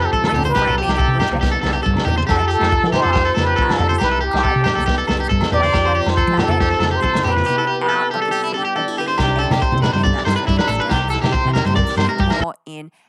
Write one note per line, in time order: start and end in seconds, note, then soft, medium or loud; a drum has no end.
0.00 0.13 C3 medium
0.00 0.56 F3 medium
0.00 0.56 C4 medium
0.00 0.55 F4 medium
0.00 2.31 G4 medium
0.00 0.12 G4 medium
0.05 0.47 A4 medium
0.12 0.21 C2 medium
0.12 0.35 E3 medium
0.12 0.33 A4 medium
0.12 kick medium
0.24 snare medium
0.24 high conga medium
0.24 low agogo medium
0.32 0.50 D2 loud
0.32 0.55 D3 medium
0.32 0.45 G4 medium
0.32 low conga medium
0.45 0.83 B4 loud
0.45 0.54 C5 medium
0.45 high conga medium
0.55 0.81 C2 medium
0.55 1.64 C3 medium
0.55 1.42 B3 medium
0.55 0.66 G4 medium
0.55 muted steel-string acoustic guitar stroke medium
0.55 kick medium
0.55 snare medium
0.55 low agogo medium
0.67 0.77 A4 medium
0.67 low conga medium
0.78 0.98 G4 medium
0.78 1.44 G4 medium
0.87 1.04 C2 medium
0.87 snare medium
0.87 low agogo medium
0.98 2.27 E4 medium
0.98 1.19 A4 medium
0.98 kick medium
1.08 1.17 C3 medium
1.19 2.30 G3 medium
1.19 1.31 G4 medium
1.19 snare medium
1.19 high conga medium
1.19 low conga medium
1.19 low agogo medium
1.30 1.55 C2 medium
1.30 muted clean electric guitar stroke medium
1.30 high conga medium
1.41 2.27 B3 medium
1.41 1.51 G4 medium
1.41 kick medium
1.41 snare medium
1.52 1.60 A4 medium
1.62 1.80 C2 medium
1.62 2.29 G2 medium
1.62 1.73 A4 medium
1.62 snare medium
1.62 high conga medium
1.62 low agogo medium
1.73 1.82 G4 medium
1.83 1.95 G2 medium
1.83 2.07 D3 medium
1.83 2.04 A4 medium
1.83 kick medium
1.95 snare medium
1.95 high conga medium
1.95 low agogo medium
2.05 2.23 E2 loud
2.05 2.29 E3 medium
2.05 2.17 G4 medium
2.05 low conga medium
2.17 2.26 C5 medium
2.17 high conga medium
2.27 2.54 F2 medium
2.27 4.02 F3 medium
2.27 3.14 F4 medium
2.27 2.38 G4 medium
2.27 2.50 A4 loud
2.27 kick medium
2.27 snare medium
2.27 low agogo medium
2.31 2.73 G4 medium
2.39 2.47 A4 medium
2.48 2.69 G4 medium
2.53 2.95 A4 loud
2.61 2.78 F2 medium
2.61 snare medium
2.61 low agogo medium
2.69 2.91 A4 medium
2.69 kick medium
2.73 3.57 G4 medium
2.83 2.91 F3 medium
2.83 snare soft
2.92 4.01 C4 medium
2.92 3.02 G4 medium
2.92 3.41 C5 loud
2.92 snare medium
2.92 high conga medium
2.92 low conga medium
2.92 low agogo medium
3.03 3.29 F2 medium
3.03 3.12 A4 medium
3.13 3.99 F4 medium
3.13 3.25 G4 medium
3.13 kick medium
3.13 snare medium
3.25 3.33 A4 medium
3.25 snare soft
3.35 3.53 F2 medium
3.35 3.46 A4 medium
3.35 snare medium
3.35 high conga medium
3.35 low agogo medium
3.40 3.79 B4 medium
3.47 3.56 G4 medium
3.56 3.67 C2 medium
3.56 3.78 G4 medium
3.56 3.77 A4 medium
3.56 kick medium
3.69 snare medium
3.69 high conga medium
3.69 low agogo medium
3.78 3.96 F2 loud
3.78 5.53 G4 medium
3.78 3.89 A4 medium
3.78 4.00 A4 medium
3.78 low conga medium
3.89 3.98 C5 medium
3.89 high conga medium
3.98 4.26 C2 loud
3.98 5.09 C3 medium
3.98 4.45 E4 medium
3.98 4.11 G4 medium
3.98 muted steel-string acoustic guitar stroke medium
3.98 kick medium
3.98 snare medium
3.98 low agogo medium
4.02 4.25 B4 medium
4.11 4.20 A4 medium
4.21 4.42 G4 medium
4.21 5.10 G4 medium
4.33 4.50 C2 medium
4.33 snare medium
4.33 low agogo medium
4.43 4.64 A4 medium
4.43 kick loud
4.56 4.64 C3 loud
4.64 5.75 G3 medium
4.64 4.75 G4 medium
4.64 snare medium
4.64 high conga medium
4.64 low conga medium
4.64 low agogo medium
4.75 5.01 C2 medium
4.75 4.86 A4 medium
4.75 high conga medium
4.86 5.72 B3 medium
4.86 4.97 G4 medium
4.86 kick loud
4.86 snare medium
4.98 5.07 A4 medium
5.07 5.25 C2 medium
5.07 5.74 G2 medium
5.07 5.20 A4 medium
5.07 snare medium
5.07 high conga medium
5.07 low agogo medium
5.20 5.29 G4 medium
5.29 5.40 G2 medium
5.29 5.72 E4 medium
5.29 5.51 A4 medium
5.29 kick medium
5.41 snare medium
5.41 high conga medium
5.41 low agogo medium
5.52 5.69 E2 loud
5.52 5.63 G4 medium
5.52 5.72 B4 medium
5.52 6.10 D5 loud
5.52 low conga medium
5.63 5.73 C5 medium
5.63 high conga medium
5.73 5.99 F2 medium
5.73 7.47 F3 medium
5.73 6.60 F4 medium
5.73 5.85 G4 medium
5.73 kick medium
5.73 snare medium
5.73 low agogo medium
5.77 6.17 G4 medium
5.85 5.95 C5 medium
5.95 6.16 G4 medium
6.06 6.23 F2 medium
6.06 6.43 C5 medium
6.06 snare medium
6.06 low agogo medium
6.17 7.04 G4 medium
6.17 6.38 A4 medium
6.17 kick medium
6.27 6.36 F3 loud
6.37 7.48 C4 medium
6.37 6.50 G4 medium
6.37 snare medium
6.37 high conga medium
6.37 low conga medium
6.37 low agogo medium
6.42 6.97 A4 medium
6.48 6.73 F2 medium
6.48 6.60 A4 medium
6.48 high conga medium
6.60 7.45 F4 medium
6.60 6.71 G4 medium
6.60 kick medium
6.60 snare medium
6.71 6.79 A4 medium
6.71 snare soft
6.80 6.97 F2 medium
6.80 7.47 C3 medium
6.80 6.91 A4 medium
6.80 snare medium
6.80 high conga medium
6.80 low agogo medium
6.91 7.02 G4 medium
6.96 7.30 C5 loud
7.02 7.12 C2 medium
7.02 7.26 G4 medium
7.02 7.23 A4 medium
7.02 kick medium
7.14 snare medium
7.14 high conga medium
7.14 low agogo medium
7.24 7.41 F2 loud
7.24 7.36 G4 medium
7.24 8.98 G4 medium
7.24 7.80 B4 medium
7.24 low conga medium
7.36 muted clean electric guitar stroke medium
7.36 snare soft
7.36 high conga medium
7.46 8.55 C3 medium
7.46 8.33 B3 medium
7.46 7.91 E4 medium
7.46 7.57 G4 medium
7.58 7.67 A4 medium
7.67 7.88 G4 medium
7.81 8.14 B4 medium
7.89 8.09 A4 medium
7.93 8.75 E4 medium
8.11 9.17 G3 medium
8.11 8.21 G4 medium
8.11 8.55 A4 medium
8.22 8.31 A4 medium
8.31 9.17 B3 medium
8.31 8.43 G4 medium
8.44 8.53 E4 medium
8.54 9.19 G2 medium
8.54 8.95 G4 medium
8.54 8.64 A4 medium
8.65 8.75 G4 medium
8.76 8.88 D4 medium
8.76 8.96 A4 medium
8.88 9.19 E4 soft
8.98 9.07 G4 medium
8.98 9.18 B4 medium
9.08 9.18 C5 medium
9.18 9.44 C2 loud
9.18 10.90 C3 medium
9.18 9.83 G3 medium
9.18 10.48 D4 medium
9.18 9.39 G4 medium
9.18 kick medium
9.18 snare medium
9.18 low agogo medium
9.22 9.43 E4 medium
9.22 9.64 G4 medium
9.39 9.50 A4 medium
9.43 9.84 E4 medium
9.50 9.59 C3 medium
9.50 9.61 G4 medium
9.50 snare medium
9.50 high conga medium
9.50 low agogo medium
9.62 10.05 A4 medium
9.62 9.82 C5 medium
9.62 kick loud
9.72 9.89 C3 loud
9.72 high conga medium
9.82 10.89 G3 medium
9.82 10.26 E4 medium
9.82 9.93 B4 medium
9.82 snare medium
9.82 low conga medium
9.82 low agogo medium
9.93 10.11 G2 loud
9.93 10.03 C5 medium
9.93 high conga medium
10.04 10.89 A4 medium
10.04 10.25 D5 loud
10.04 kick loud
10.04 high conga medium
10.18 snare soft
10.25 10.35 G2 loud
10.25 10.89 E4 medium
10.25 10.36 C5 medium
10.25 snare medium
10.25 low agogo medium
10.36 10.46 B4 medium
10.47 10.57 G2 medium
10.47 10.91 G2 medium
10.47 10.89 D4 medium
10.47 10.58 E4 medium
10.47 kick medium
10.47 snare soft
10.59 10.68 B4 medium
10.59 snare medium
10.59 low agogo medium
10.68 10.78 A1 loud
10.68 10.79 A4 medium
10.80 10.90 B4 medium
10.90 11.16 C2 loud
10.90 12.20 C3 medium
10.90 11.10 G4 medium
10.90 kick medium
10.90 snare medium
10.90 low agogo medium
11.10 11.55 E4 medium
11.10 11.21 A4 medium
11.10 snare soft
11.22 11.31 C3 loud
11.22 11.32 G4 medium
11.22 snare medium
11.22 high conga medium
11.22 low agogo medium
11.32 11.77 G4 medium
11.32 11.53 C5 medium
11.32 kick loud
11.45 11.62 C3 loud
11.54 12.44 G3 medium
11.54 11.99 E4 medium
11.54 11.65 A#4 medium
11.54 snare medium
11.54 low conga medium
11.54 low agogo medium
11.66 11.82 G2 loud
11.66 11.75 C5 medium
11.66 high conga medium
11.76 12.44 A#4 medium
11.76 11.97 D5 loud
11.76 kick loud
11.76 high conga medium
11.88 snare soft
11.97 12.06 G2 loud
11.97 12.44 E4 medium
11.97 12.08 C5 medium
11.97 snare medium
11.97 low agogo medium
12.09 12.19 A#4 medium
12.18 12.44 G2 medium
12.18 12.28 G2 medium
12.18 12.44 A#3 medium
12.18 12.31 G4 medium
12.18 kick medium
12.30 12.40 A#4 medium
12.30 snare medium
12.30 low agogo medium
12.40 12.44 A#1 medium
12.40 low conga medium